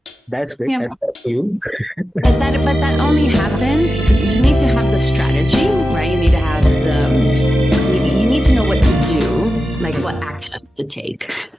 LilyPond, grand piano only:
<<
  \new Staff \with { instrumentName = "Grand piano" } { \time 6/8 \key ees \major \tempo 4. = 55 r2. | <bes ees' g' ees''>4 r8 <b f' a' e''>4 r8 | <c' e' g' d'' e''>4 r8 <c' e' g' g''>4 r8 | <c' f' a' ees''>4 r8 <c' f' a' c'' d''>4 r8 |
<d' f' bes' ees'' f''>4 r8 <d' f' bes' d''>4 r8 | }
  \new Staff \with { instrumentName = "Grand piano" } { \clef bass \time 6/8 \key ees \major r2. | ees4. g,4. | c4. r4. | c4. r4. |
bes,4. r8 f''8 bes''8 | }
>>